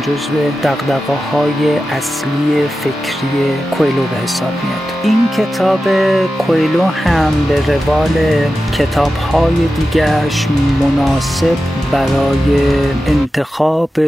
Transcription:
Already playing: D2 A2 D3
0.59 D2 A2 D3
1.10 D2 A2 D3
1.83 D2 A2 D3
2.59 D2 A2 D3
3.07 F2 C3 F3
3.83 F2 C3 F3
4.57 F2 C3 F3
5.06 C3 G3 C4
5.82 C3 G3 C4
6.54 C3 G3
6.58 C4
7.05 D1 D2 A2 D3, kick, crash
7.31 D1, ride
7.55 D1, ride
7.79 D1 D2 A2 D3, kick, ride
8.03 D1, snare, ride
8.19 snare
8.29 A1, ride
8.53 A1 D2 A2 D3, ride
8.68 kick
8.79 D1, ride
9.04 D1 D2 A2 D3, kick, ride
9.29 C2, ride
9.54 D1, ride
9.80 D1 D2 A2 D3, kick, ride
10.04 A1, snare, ride
10.30 A1, ride
10.54 D1 D2 A2 D3, ride
10.69 kick
10.79 E1, ride
11.07 F1 F2 C3 F3, kick, crash
11.30 F1, ride
11.55 F1, ride
11.81 F1 F2 C3 F3, kick, ride
12.05 F1, snare, ride
12.32 C2, ride
12.57 C2 F2 C3 F3, ride
12.70 kick
12.82 B1, ride
13.08 C2 C3 G3 C4, kick, snare

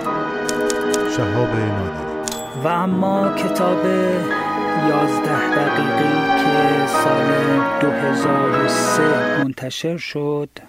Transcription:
0.05 D#2 D#3 B3 D#4 G#4 B4 D#5 B5 D#6
0.32 B3 D#4 G#4
0.57 B3 D#4 G#4
0.78 B1 B2 B3 D#4 G#4
1.04 B3 D#4 G#4
1.27 B3 D#4 G#4
1.49 D#2 D#3 A#3 G4
1.74 A#3 D#4 G4
1.98 A#3 D#4 G4
2.21 A#1 A#2 A#3 D#4 G4
2.46 A#3 D#4 G4
2.71 A#3 D#4 G4
2.90 G#1 G#2 B3 D#4
3.15 B3 D#4 G#4
3.23 D#4 E4 B4 E5 E6
3.36 B3 D#4 G#4
3.57 G#1 G#2 B3 D#4 G#4 D#5 B5 D#6
3.82 B3 D#4 G#4
3.96 D#4 B4
4.08 B3 D#4 G#4
4.31 G#1 D#2 G#2 B3 D#4 G#4 G#5 B5 D#6 G#6
4.55 B3 D#4 G#4
4.68 D#4 B4 G#5
4.77 B3 D#4 G#4
4.98 G#1 G#2 B3 D#4 G#4 D#5
5.21 B3 D#4 G#4
5.34 D#4 F#4 B4 F#5 F#6
5.45 B3 D#4 G#4
5.50 G#4 G#5 G#6
5.67 A#1 A#2 A#3 C#4 G4 A#4 G5 C#6 G6
5.88 A#3 C#4 C#5
6.03 C#4 A#4
6.10 A#3 C#4 C#5
6.30 A#1 A#2 A#3 C#4 C#5
6.51 A#3 C#4 C#5
6.64 C#4 A#4
6.72 A#3 C#4 C#5
6.93 A#1 A#2 D#4 D#5 G5 A#5 D#6
7.17 A#3 C#4 C#5
7.26 C#4 A#4 D#5
7.38 A#3 C#4 C#5
7.57 A#1 A#2 A#3 C#4 C#5 F5 A#5 C#6
7.61 C#4
7.82 A#3 C#4 C#5
7.90 C#4 A#4 G5
8.02 A#3 C#4 C#5
8.20 B1 B2 G#3 D#4 G#4 D#5
8.43 G#3 D#4 B4
8.52 E4 E5 G#5 E6
8.65 G#3 D#4 B4
8.84 G#3 D#4 G#4 B4 D#5 F#5 D#6
8.88 D#5 B5
9.10 G#3 D#4 B4
9.20 G#5
9.34 G#3 D#4 B4

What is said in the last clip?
شهاب نادری و اما کتاب یازده دقیقه که سال 2003 منتشر شد.